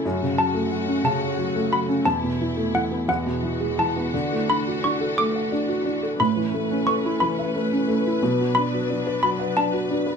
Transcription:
Already playing: C#3
0.04 F#2 A3 F#4
0.22 C#3
0.38 F#3 A5
0.54 A3
0.71 F#3
0.87 C#4
1.04 C#3 A5
1.21 C#5
1.38 F#3
1.55 A3
1.72 F#3 B5
1.89 C#4
2.04 E2 B2 E4 A5
2.23 B2
2.41 E3
2.57 A3
2.74 E3 F#5
2.91 B3
3.07 E2 E3 G#3 F#4 F#5
3.26 B2
3.43 E3
3.60 G#3
3.78 E3 A5
3.96 B3
4.13 D3 D4
4.32 A3
4.49 D4 B5
4.67 F#4
4.84 D4 C#6
5.01 A4
5.18 A3 D6
5.36 F#5
5.52 D4
5.69 F#4
5.86 D4
6.03 A4
6.20 A2 A3 C#4 B4 B5
6.36 E3
6.54 A3
6.71 C#4
6.87 A3 C#6
7.05 E4
7.20 E3 B5
7.39 E5
7.56 A3
7.72 C#4
7.88 A3
8.06 E4
8.22 B2 F#3 D4
8.40 F#3
8.55 D4 B5
8.74 F#4
8.90 D4
9.07 B4
9.23 F#3 B5
9.39 F#5
9.57 D4 A5
9.73 F#4
9.91 D4
10.07 B4

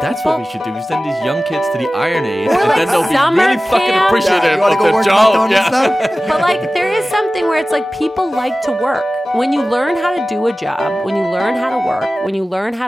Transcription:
Already playing: B4
0.00 D5 F#5
0.13 D5 F#5
0.28 B4 D5 F#5
0.60 B4 D5 F#5
0.74 D5 F#5
0.91 E4 G4 E5 F#5 G5 B5
1.06 E5
1.20 E4 D5 E5 G5 B5
1.36 E4 E5 B5
1.52 E4 G4 D5 E5 G5 B5
1.82 E4 B4 E5 G5 B5
1.99 E4 E5 B5
2.14 E4 G4 A4 E5 G5 B5
2.45 E4 E5 G5 B5
2.59 E4 E5 B5
2.75 E4 G4 E5 G5 B5
3.05 E4 E5 G5 B5
3.23 E4 E5 B5
3.37 G4 B4 D5 F#5 G5 B5
3.56 E5
3.69 B4 D5 G5 B5
3.85 B4 D5 B5
3.99 G4 B4 D5 G5 B5
4.30 B4 D5 F#5 G5 B5
4.46 B4 D5 B5
4.61 G4 B4 D5 G5 B5
4.91 B4 D5 G5 B5
5.08 B4 D5 B5
5.22 G4 B4 D5 G5 B5
5.53 B4 D5 G5 B5
5.68 B4 D5 B5
5.85 A4 D5 F#5
6.01 E5
6.16 A4 D5 F#5
6.31 D5 F#5
6.47 A4 D5 F#5
6.77 A4 B4 D5 F#5
6.94 D5 F#5
7.10 A4 D5 F#5
7.41 A4 D5 F#5
7.56 D5 F#5
7.70 A4 D5 F#5
8.01 A4 D5 F#5
8.17 D5 F#5
8.32 B4 D5 F#5
8.49 E5
8.63 B4 D5 F#5
8.79 D5 F#5
8.94 B4 D5 F#5
9.25 B4 D5 F#5
9.40 D5 F#5
9.56 B4 D5 F#5
9.87 B4 D5 F#5
10.03 D5 F#5
10.17 B4 D5 F#5
10.47 B4 D5 F#5
10.65 D5 F#5
10.78 E4 G4 D5 E5 G5 B5
11.08 E4 E5 G5 B5
11.24 E4 E5 B5
11.40 E4 G4 E5 G5 B5
11.70 E4 E5 F#5 G5 B5
11.86 E4 E5 B5
12.01 E4 G4 E5 G5 B5
12.17 D5

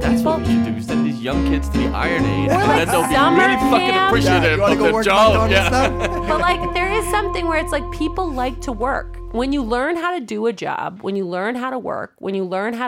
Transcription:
Already playing: E3
0.01 E2 C3 G3 A#3 E4 G4
0.29 A#3 E4 G4
0.44 G2 C3 G3 A#3 E4 G4
0.88 C3 G3 A#3 E4 G4
1.31 C#2 C#3 F3 G#3 C#4 F4 A#4
1.74 C#3 F3 G#3 C#4 F4 A#4
2.02 G#3 C4 C#4 F4 A#4
2.18 G#1 C#3 F3 G#3 C#4 F4 A#4
2.63 C#3 F3 G#3 C#4 F4 A#4
2.95 C4
3.11 A#1 F3 G#3 C#4 F4 A#4
3.59 A#1 F3 G#3 C#4 F4 A#4
3.92 C#4 F4 A#4
4.11 G#1 F3 G#3 C#4 F4 A#4
4.66 G1 F3 G#3 C#4 F4 A#4
5.25 F1 F3 C4 D#4 F4 G#4

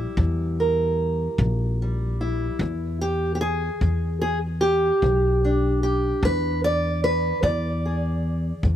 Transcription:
Already playing: G3 E4
0.17 E2 A#2, kick
0.60 A#4
1.38 A#1 C#3, kick
1.82 G3
2.21 E4
2.59 E2, kick
3.01 G4
3.35 G4
3.41 G#4
3.81 E2 G#3, kick
4.22 G#4
4.61 G4
5.02 B1 E2, kick
5.45 D4
5.83 G4
6.23 E2 G#3 B4, kick
6.64 D5
7.04 B4
7.43 E2 D5, kick
7.86 G#4
8.63 E2 G#3, kick

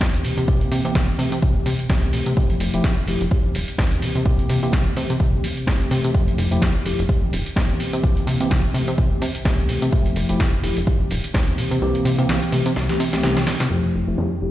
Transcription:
0.00 D#2 E3 A#3 C4 G4, kick, snare, shaker
0.14 closed hi-hat
0.24 C3, open hi-hat, shaker
0.37 C3, closed hi-hat, shaker
0.47 C2 E3 A#3 C4 G4, kick, shaker
0.61 C3, closed hi-hat
0.71 C3, open hi-hat, shaker
0.84 C3 E3 A#3 C4 G4, closed hi-hat, shaker
0.95 C2, kick, snare
1.18 C3 E3 A3 C4 G4, open hi-hat, shaker
1.32 C3, closed hi-hat, shaker
1.42 C2, kick, shaker
1.55 C3 E3 A3 C4 G4
1.66 C3, open hi-hat, shaker
1.79 C2, closed hi-hat, shaker
1.89 C2 E3 A3 C4 G4, kick, snare
2.03 closed hi-hat
2.13 C3, open hi-hat, shaker
2.26 C3, closed hi-hat, shaker
2.37 F2 F3 A3 E4 G4, kick, shaker
2.50 F1, closed hi-hat
2.60 F1, open hi-hat, shaker
2.73 F1 F3 A3 E4 G4, closed hi-hat, shaker
2.84 F2, kick, snare, shaker
3.07 F1 F3 A3 E4 G4, open hi-hat, shaker
3.21 F1, closed hi-hat, shaker
3.31 D#2, kick, shaker
3.44 D#1 F3 C4 D#4 G4
3.55 D#1, open hi-hat, shaker
3.68 D#2, closed hi-hat, shaker
3.78 D#2 E3 A#3 C4 G4, kick, snare, shaker
3.92 closed hi-hat
4.02 C3, open hi-hat, shaker
4.15 C3, closed hi-hat, shaker
4.25 C2 E3 A#3 C4 G4, kick, shaker
4.39 C3, closed hi-hat
4.49 C3, open hi-hat, shaker
4.63 C3 E3 A#3 C4 G4, closed hi-hat, shaker
4.73 C2, kick, snare, shaker
4.96 C3 E3 A3 C4 G4, open hi-hat, shaker
5.10 C3, closed hi-hat, shaker
5.20 C2, kick, shaker
5.33 E3 A3 C4 G4
5.44 C3, open hi-hat, shaker
5.57 closed hi-hat, shaker
5.67 C2 E3 A3 C4 G4, kick, snare, shaker
5.81 closed hi-hat
5.91 C3, open hi-hat, shaker
6.04 C3, closed hi-hat, shaker
6.14 F2 F3 A3 E4 G4, kick, shaker
6.28 F1, closed hi-hat
6.38 F1, open hi-hat, shaker
6.51 F1 F3 A3 E4 G4, closed hi-hat, shaker
6.62 F2, kick, snare, shaker
6.85 F1 F3 A3 E4 G4, open hi-hat, shaker
6.99 F1, closed hi-hat, shaker
7.09 D#2, kick, shaker
7.22 D#1 F3 C4 D#4 G4
7.33 D#1, open hi-hat, shaker
7.46 D#2, closed hi-hat, shaker
7.56 D#2 E3 A#3 C4 G4, kick, snare, shaker
7.70 closed hi-hat
7.80 C3, open hi-hat, shaker
7.93 C3, closed hi-hat, shaker
8.03 C2 E3 A#3 C4 G4, kick, shaker
8.17 C3, closed hi-hat
8.27 C3, open hi-hat, shaker
8.40 C3 E3 A#3 C4 G4, closed hi-hat, shaker
8.51 C2, kick, snare, shaker
8.74 C3 E3 A3 C4 G4, open hi-hat, shaker
8.88 C3, closed hi-hat, shaker
8.98 C2, kick, shaker
9.11 C3 E3 A3 C4 G4
9.22 C3, open hi-hat, shaker
9.35 C2, closed hi-hat, shaker
9.45 C2 E3 A3 C4 G4, kick, snare, shaker
9.58 closed hi-hat
9.69 C3, open hi-hat, shaker
9.82 C3, closed hi-hat, shaker
9.92 F3 A3 E4 G4, kick, shaker
10.06 F1, closed hi-hat
10.16 F1, open hi-hat, shaker
10.29 F1 F3 A3 E4 G4, closed hi-hat, shaker
10.40 F2, kick, snare, shaker
10.63 F1 F3 A3 E4 G4, open hi-hat, shaker
10.77 F1, closed hi-hat, shaker
10.87 D#2, kick, shaker
11.00 D#1 F3 C4 D#4 G4
11.11 D#1, open hi-hat, shaker
11.24 D#2, closed hi-hat, shaker
11.34 D#2 E3 A#3 C4 G4, kick, snare, shaker
11.48 closed hi-hat
11.58 C3, open hi-hat, shaker
11.71 C3, closed hi-hat, shaker
11.81 C2 E3 A#3 C4 G4, shaker
11.95 C3, closed hi-hat
12.05 C3, open hi-hat, shaker
12.18 C3 E3 A#3 C4 G4, closed hi-hat, shaker
12.29 C2, snare, shaker
12.42 closed hi-hat
12.52 C3 E3 A3 C4 G4, open hi-hat, shaker
12.66 C3, closed hi-hat, shaker
12.76 C2, snare, shaker
12.89 C3 E3 A3 C4 G4, snare, closed hi-hat
13.00 C3, open hi-hat, shaker
13.13 C2 E3 A3 C4 G4, snare, closed hi-hat, shaker
13.23 C2 E3 A3 C4 G4, snare, shaker
13.37 snare, closed hi-hat
13.47 C3, snare, open hi-hat, shaker
13.60 C3, snare, closed hi-hat, shaker
13.70 F2 F3 A3 E4 G4
13.84 F1
13.94 F1
14.07 F1 F3 A3 E4 G4
14.18 F2, snare
14.41 F1 F3 A3 E4 G4

